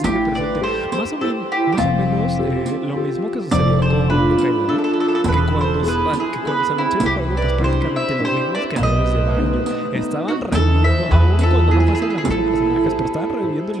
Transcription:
0.03 A1 A3 E4 G4, riq
0.35 B4 D5
0.61 G4 A4 C5
0.65 A4
0.92 A4 C5, riq
1.20 E4 G4 A4 C5
1.52 G4
1.56 E4
1.72 E4 G4
1.77 F1 F3 C4 F4, riq
2.38 F4 G4 A4
2.66 riq
2.96 F4 G4 A4
3.51 F1 F3 D5, riq
3.57 A4
3.82 C5
3.88 A4
4.09 D4 F4 B4 E5
4.15 F4
4.38 riq
4.68 D4 F4 A4 E5
4.78 A4
4.84 A4
4.93 A4
5.00 A4
5.08 A4
5.15 A4
5.24 E1 E3, riq
5.28 G#4 B4
5.59 A4 C5
5.81 B3 E4 G#4, riq
5.87 G#4 B4
6.13 riq
6.18 E4 G#4
6.43 B3 E4 G#4
6.47 B4
6.75 C4 E4
7.00 C2 C3 E4, riq
7.06 G4
7.36 B4 D5
7.59 C4 D4 E4 G4
7.64 C5
7.93 C5 E5
8.19 C4 D4 E4
8.24 G4 C5
8.55 B4 D5
8.76 B1 B2, riq
8.82 B4 D#5
9.37 A3 B3 D#4
9.66 riq
9.94 A3 B3 D#4
10.28 D#4 F#4
10.51 E2 E3 E4 A4, riq
10.84 C5 E5
11.09 E2 E3 G#4 B4
11.39 riq
11.43 F4 A4
11.67 B3 E4 G#4
11.80 G#4
11.88 G#4
11.95 G#4
12.02 G#4
12.10 G#4
12.18 G#4
12.23 A1 A3 E4, riq
12.30 A4
12.84 G4 A4 C5
13.43 G4 A4 C5
13.74 riq

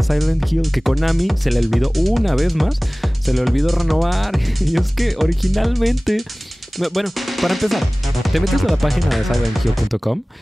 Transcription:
0.10 F#1, open hi-hat
0.21 F#1, open hi-hat
0.32 F#1
0.43 kick
0.54 F#1
0.64 F#1, open hi-hat
0.86 kick, closed hi-hat
0.97 F#1, closed hi-hat
1.08 F#1, open hi-hat
1.19 open hi-hat
1.30 kick, closed hi-hat
1.41 F#1, closed hi-hat
1.51 F#1, open hi-hat
1.62 closed hi-hat
1.73 kick, closed hi-hat
1.84 F#1, closed hi-hat
1.95 F#1, open hi-hat
2.06 F#1, closed hi-hat
2.16 kick, closed hi-hat
2.28 F#1, closed hi-hat
2.38 F#1, open hi-hat
2.49 closed hi-hat
2.60 kick, closed hi-hat
2.71 F#1, closed hi-hat
2.82 F#1, kick, open hi-hat
2.93 closed hi-hat
3.03 kick, closed hi-hat
3.15 F#1, closed hi-hat
3.25 F#1, open hi-hat
3.36 closed hi-hat
3.47 kick, closed hi-hat
3.58 F#1, open hi-hat
3.69 F#1, open hi-hat
3.80 F#1, closed hi-hat
3.90 kick, closed hi-hat
4.02 F#1, closed hi-hat
4.12 F#1, open hi-hat
4.23 closed hi-hat
4.34 kick, closed hi-hat
4.45 F#1, closed hi-hat
4.56 F#1, open hi-hat
4.67 open hi-hat
4.77 kick, closed hi-hat
4.89 F#1, closed hi-hat
4.99 F#1, open hi-hat
5.10 closed hi-hat
5.21 kick, closed hi-hat
5.32 F#1, closed hi-hat
5.43 F#1, open hi-hat
5.54 F#1, closed hi-hat
5.64 kick, closed hi-hat
5.76 F#1, closed hi-hat
5.86 F#1, open hi-hat
5.97 closed hi-hat
6.08 closed hi-hat
6.19 closed hi-hat
6.30 open hi-hat
6.41 closed hi-hat
6.51 closed hi-hat
6.63 closed hi-hat
6.73 open hi-hat
6.84 closed hi-hat
6.95 closed hi-hat
7.06 open hi-hat
7.16 snare, open hi-hat
7.28 snare, closed hi-hat
7.38 snare, closed hi-hat
7.49 snare, closed hi-hat
7.60 open hi-hat
7.71 snare, closed hi-hat
7.82 F#2, kick, closed hi-hat
7.93 F#1, closed hi-hat
8.03 F#1 C#3, closed hi-hat, open hi-hat
8.15 B2, open hi-hat
8.25 F#2, kick, snare, closed hi-hat
8.36 F#1 E2, closed hi-hat
8.47 F#1 F#3, closed hi-hat, open hi-hat
8.58 F#2, closed hi-hat
8.69 kick, closed hi-hat
8.80 F#1 C#3, closed hi-hat
8.90 F#1 B2, closed hi-hat, open hi-hat
9.02 F#1 F#2, closed hi-hat
9.12 E2, kick, snare, clap, closed hi-hat
9.23 F#1 F#3, snare, closed hi-hat
9.34 F#1 F#2, closed hi-hat, open hi-hat
9.45 snare, closed hi-hat
9.56 C#3, kick, closed hi-hat
9.67 F#1 B2, closed hi-hat
9.77 F#1 F#2, kick, open hi-hat

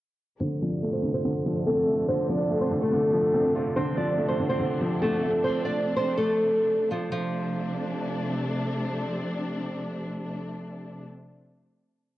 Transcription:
0.40 C3 D3 F3 A3 C4 D4 C5
0.62 F3 D4 D5
0.82 A3
0.93 C4 C5
1.03 D3
1.14 C4 C5
1.25 D3
1.45 F3
1.66 A3 C4 A4
1.87 A3
2.08 D3 C4 C5
2.29 F3 D4 D5
2.49 A3
2.61 C4 C5
2.71 D3
2.82 A3 A4
2.92 D3
3.13 F3
3.33 C4
3.55 F3 A3 F4
3.76 D3 A3 C4 D4 C5
3.97 F3 D4 D5
4.18 A3
4.29 C4 C5
4.40 D3
4.50 C4 C5
4.60 D3
4.81 F3
5.02 A3 C4 A4
5.22 A3
5.44 C4 C5
5.65 D4 D5
5.96 C4 C5
6.17 A3 A4
6.91 F3 F4
7.12 C3 F3 A3 D4

